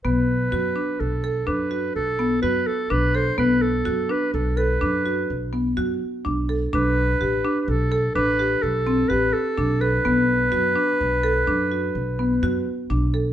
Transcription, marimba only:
X:1
M:7/4
L:1/8
Q:1/4=126
K:Bm
V:1 name="Marimba"
B,2 F D2 A D F2 B, F2 D A | B,2 F D2 A D F2 B, F2 D A | D2 G D2 A D G2 =C G2 D A | B,2 F D2 A D F2 B, F2 D A |]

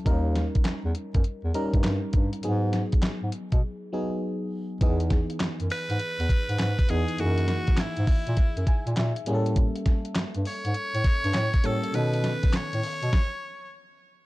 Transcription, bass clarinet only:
X:1
M:4/4
L:1/16
Q:"Swing 16ths" 1/4=101
K:E
V:1 name="Bass clarinet" clef=bass
D,,3 z E,, E,, z F,, z E,, z =G,, G,, z G,, z | G,,3 z G,, G,, z B,, z8 | E,,3 z F,, F,, z G,, z E,, z G,, G,, z E,, z | F,,3 z G,, G,, z ^A,, z F,, z A,, A,, z =A,,2- |
A,, z3 =G,, G,, z ^G,, z A,, z =G,, A,, z A,, z | B,,3 z A,, A,, z B,, z8 |]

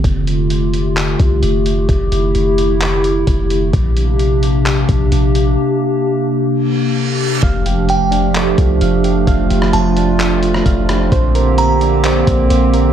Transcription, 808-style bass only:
X:1
M:4/4
L:1/8
Q:1/4=130
K:F
V:1 name="808-style bass" clef=bass
F,,,4- F,,, C,, F,,,2 | F,,, F,,, F,,,4 F,,,2 | B,,,4- B,,, B,,, B,,,2 | z8 |
F,,,4- F,,, C,, F,,,2 | F,,, F,,, F,,,4 F,,,2 | B,,,4- B,,, B,,, B,,,2 |]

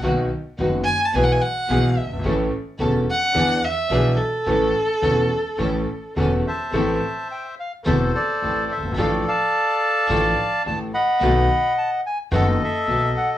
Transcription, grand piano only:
X:1
M:4/4
L:1/16
Q:1/4=108
K:A
V:1 name="Grand piano" clef=bass
[B,,,B,,^D,F,B,F]2 z2 [F,,,F,,D,F,B,F]2 z2 [B,,,B,,E,G,B,G]2 z2 [B,,,B,,E,G,B,G]2 z =G,,,/2 ^G,,,/2 | [A,,,A,,E,A,CA]2 z2 [E,,,E,,E,A,CA]2 z2 [E,,E,B,DG]2 z2 [B,,,B,,E,B,DG]2 z2 | [A,,,A,,E,A,CA]2 z2 [E,,,E,,E,A,CA]2 z2 [A,,,A,,E,A,CA]2 z2 [E,,,E,,E,A,CA]2 z2 | [K:Am] [A,,,A,,E,A,CA]2 z6 [E,,,E,,E,A,CA]2 z2 [A,,,A,,]2 z/2 ^F,,,/2 G,,,/2 ^G,,,/2 |
[A,,,A,,F,A,DA]2 z6 [A,,,A,,F,A,DA]2 z2 [A,,,A,,]2 z2 | [B,,,B,,^D,A,B,^F]2 z6 [^F,,,^F,,D,A,B,F]2 z2 [B,,,B,,]2 z2 |]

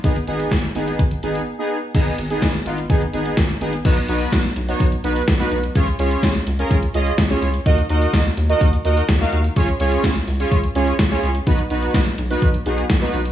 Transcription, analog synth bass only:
X:1
M:4/4
L:1/8
Q:1/4=126
K:G#dor
V:1 name="Analog synth bass" clef=bass
G,,, G,,, G,,, G,,, G,,, G,,, z2 | G,,, G,,, G,,, G,,, G,,, G,,, G,,, G,,, | B,,, B,,, B,,, B,,, B,,, B,,, B,,, B,,, | C,, C,, C,, C,, C,, C,, C,, C,, |
D,, D,, D,, D,, D,, D,, D,, D,, | C,, C,, C,, C,, C,, C,, C,, C,, | B,,, B,,, B,,, B,,, B,,, B,,, B,,, B,,, |]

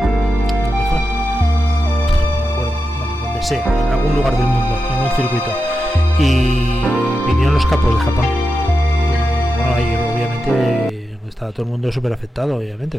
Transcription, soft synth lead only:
X:1
M:4/4
L:1/16
Q:1/4=66
K:Gm
V:1 name="Soft synth lead"
f3 g3 f2 d4 z2 f2- | f3 g3 f2 e4 z2 c'2- | c'3 b g2 f4 f4 =e2 |]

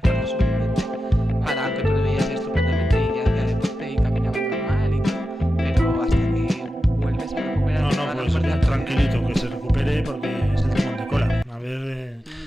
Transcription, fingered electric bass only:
X:1
M:4/4
L:1/16
Q:1/4=84
K:Am
V:1 name="Fingered electric bass" clef=bass
A,,, z A,,,2 z2 A,,,2 z2 G,,,2 z2 E,,2 | A,,, z A,,,2 z2 A,,,2 z2 G,,,2 z2 E,,2 | A,,, z A,,,2 z2 A,,,2 z2 G,,,2 z2 E,,2 | A,,, z A,,,2 z2 A,,,2 z2 G,,,2 z2 A,,,2 |]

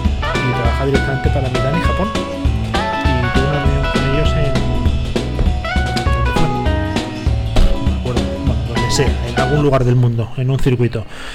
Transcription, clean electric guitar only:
X:1
M:4/4
L:1/8
Q:"Swing" 1/4=199
K:Emix
V:1 name="Clean electric guitar"
z [Be] [Bd] [=GB] E z f2- | f2 e B c4 | z2 [ea] [ea] [ea] [cf] [cf] [cf] | [Be] [Be] [Be] e4- e- |
e z4 f3 | c B G2 ^D4 | z8 | z2 b g b g f e |]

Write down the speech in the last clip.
Y trabajaba directamente para Milán y Japón. Y tuve una reunión con ellos en... ¿Dónde fue? No me acuerdo. Bueno, donde sea, en algún lugar del mundo, en un circuito.